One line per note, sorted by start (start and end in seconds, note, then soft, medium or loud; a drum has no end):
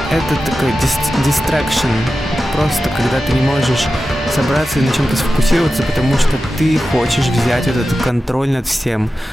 0.00 0.16 D2 medium
0.00 0.35 D3 medium
0.00 0.82 F3 medium
0.00 0.36 A3 loud
0.00 0.35 D4 loud
0.00 0.84 D4 medium
0.05 0.80 D3 medium
0.05 0.82 A3 medium
0.05 0.20 G5 medium
0.12 kick medium
0.20 0.34 D2 medium
0.20 0.36 A5 loud
0.20 kick loud
0.20 crash medium
0.35 0.49 D2 medium
0.35 0.49 D3 medium
0.35 0.51 A3 medium
0.35 0.54 D4 medium
0.35 0.67 G5 loud
0.35 kick medium
0.50 0.65 D2 medium
0.50 0.80 D3 medium
0.50 0.82 A3 medium
0.50 0.84 D4 medium
0.50 snare loud
0.50 crash medium
0.66 0.80 F2 medium
0.66 0.82 A5 loud
0.81 0.96 D2 loud
0.81 1.59 D3 medium
0.81 1.91 F3 loud
0.81 1.60 A3 loud
0.81 1.59 D4 loud
0.81 1.14 A5 loud
0.81 kick loud
0.81 crash medium
0.97 1.11 D2 medium
1.13 1.40 D2 loud
1.13 1.29 A#5 loud
1.13 snare loud
1.13 crash medium
1.29 1.90 D3 medium
1.29 1.92 A3 medium
1.29 3.34 D4 medium
1.29 1.92 A5 loud
1.37 kick medium
1.43 1.58 D2 medium
1.43 kick loud
1.43 crash medium
1.59 1.74 D2 medium
1.59 1.73 D3 medium
1.59 1.75 A3 medium
1.59 1.78 D4 medium
1.59 kick medium
1.74 1.89 F1 medium
1.74 1.90 D3 medium
1.74 1.91 A3 medium
1.74 snare loud
1.74 crash medium
1.78 3.35 D4 loud
1.90 2.04 G1 loud
1.90 2.68 G2 medium
1.90 2.70 D3 loud
1.94 2.70 G3 loud
1.94 3.16 A#3 loud
1.94 3.34 D4 loud
2.06 2.20 G1 loud
2.06 2.32 D5 loud
2.06 kick loud
2.06 crash medium
2.21 2.35 G1 medium
2.32 2.35 F5 loud
2.37 2.65 G1 loud
2.37 3.15 G2 medium
2.37 3.16 D3 medium
2.37 3.16 G3 medium
2.37 2.63 G5 loud
2.37 snare loud
2.37 crash medium
2.61 2.94 F5 loud
2.61 kick medium
2.68 2.82 G1 loud
2.68 2.84 G2 medium
2.68 2.85 D3 medium
2.68 kick loud
2.68 crash medium
2.73 2.83 G3 medium
2.84 2.97 G1 medium
2.84 3.17 G2 medium
2.84 3.16 D3 medium
2.84 3.15 G3 medium
2.84 kick medium
2.94 3.13 G1 medium
2.94 3.15 G5 loud
3.00 snare loud
3.00 crash medium
3.14 3.29 A#1 loud
3.14 3.81 D5 medium
3.30 3.45 D2 medium
3.30 4.08 D3 loud
3.30 4.56 F3 loud
3.30 4.10 A3 loud
3.30 kick loud
3.30 crash medium
3.35 4.08 D4 loud
3.45 3.60 D2 medium
3.61 3.89 D2 loud
3.61 snare loud
3.61 crash medium
3.78 4.54 D3 medium
3.78 4.54 A3 medium
3.78 4.55 D4 medium
3.78 3.94 F5 medium
3.86 kick medium
3.93 4.07 D2 loud
3.93 4.01 E5 medium
3.93 kick loud
3.93 crash medium
4.09 4.23 D2 medium
4.09 4.25 A3 medium
4.09 4.24 D4 medium
4.09 4.39 D5 medium
4.09 kick medium
4.13 4.24 D3 medium
4.25 4.39 D2 medium
4.25 4.55 D3 medium
4.25 4.56 A3 medium
4.25 4.57 D4 medium
4.25 snare medium
4.41 4.54 F2 medium
4.41 snare loud
4.55 4.69 D2 medium
4.55 4.71 D3 medium
4.55 5.81 F3 medium
4.55 4.71 A3 loud
4.55 4.72 D4 loud
4.55 kick loud
4.55 crash loud
4.72 4.84 D2 medium
4.72 4.86 D3 medium
4.72 4.86 A3 medium
4.72 kick medium
4.86 5.00 A2 medium
4.86 5.02 D3 loud
4.86 5.03 A3 loud
4.86 5.03 D4 loud
4.86 snare loud
4.86 open hi-hat medium
4.90 5.05 F4 medium
4.90 5.05 D5 medium
5.03 5.16 F2 medium
5.03 5.17 D3 medium
5.03 5.18 A3 medium
5.03 5.20 A4 medium
5.03 5.20 C5 medium
5.03 kick medium
5.19 5.31 D2 medium
5.19 5.33 D3 medium
5.19 5.34 A3 medium
5.19 kick loud
5.19 open hi-hat medium
5.24 5.36 F4 medium
5.24 5.37 A4 medium
5.33 5.46 D2 medium
5.33 5.49 D3 medium
5.33 5.49 A3 medium
5.40 6.28 D5 medium
5.49 5.74 D2 medium
5.49 5.65 D3 medium
5.49 5.65 A3 medium
5.49 5.66 D4 loud
5.49 snare loud
5.49 open hi-hat medium
5.66 5.80 D3 medium
5.66 5.80 A3 medium
5.66 kick medium
5.81 5.94 G1 medium
5.81 5.96 G2 medium
5.81 5.96 D3 medium
5.81 5.97 G3 loud
5.81 6.91 A#3 medium
5.81 6.91 D4 loud
5.81 kick loud
5.81 open hi-hat medium
5.97 6.09 G1 medium
5.97 6.10 G2 medium
5.97 6.10 D3 medium
5.97 kick medium
6.11 6.24 D2 medium
6.11 6.26 G2 medium
6.11 6.26 D3 medium
6.11 snare loud
6.11 open hi-hat medium
6.28 6.41 A#1 medium
6.28 6.41 G2 medium
6.28 6.42 D3 medium
6.28 6.43 G3 loud
6.28 kick medium
6.42 6.56 G1 medium
6.42 6.57 G2 medium
6.42 6.58 D3 medium
6.42 kick medium
6.42 open hi-hat medium
6.59 6.72 G1 medium
6.59 6.72 G2 medium
6.59 6.73 D3 medium
6.74 6.87 G1 medium
6.74 6.89 G2 medium
6.74 6.89 D3 medium
6.74 6.90 G3 loud
6.74 snare loud
6.74 open hi-hat medium
6.90 7.03 A#1 medium
6.90 7.04 A#2 medium
6.90 8.09 D3 medium
6.90 7.05 F3 loud
6.90 7.05 A#3 medium
6.90 7.21 F5 loud
6.90 kick medium
6.94 8.09 D4 medium
7.05 7.18 A#1 medium
7.05 7.21 A#2 medium
7.05 7.21 F3 medium
7.05 7.21 A#3 medium
7.05 kick loud
7.05 open hi-hat medium
7.21 7.34 A#1 medium
7.21 7.36 A#2 medium
7.21 7.36 F3 medium
7.21 7.38 G5 medium
7.21 kick medium
7.37 7.50 F2 loud
7.37 7.52 A#2 medium
7.37 7.53 F3 medium
7.37 7.53 A#3 loud
7.37 7.53 F5 medium
7.37 snare loud
7.37 open hi-hat medium
7.53 7.65 D2 medium
7.53 7.67 A#2 medium
7.53 7.67 F3 medium
7.53 7.71 D5 medium
7.53 kick medium
7.69 7.81 A#1 medium
7.69 7.83 A#2 medium
7.69 7.83 F3 medium
7.69 7.88 C5 medium
7.69 kick medium
7.69 open hi-hat medium
7.83 7.96 A#1 medium
7.83 7.98 A#2 medium
7.83 7.98 F3 medium
7.88 8.01 A#4 loud
7.99 8.09 A#1 medium
7.99 8.09 A#2 medium
7.99 8.09 F3 loud
7.99 8.09 A#3 loud
7.99 snare loud
7.99 open hi-hat medium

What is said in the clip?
Это такой дистракшн. Просто когда ты не можешь собраться и на чем-то сфокусироваться, потому что ты хочешь взять вот этот контроль над всем.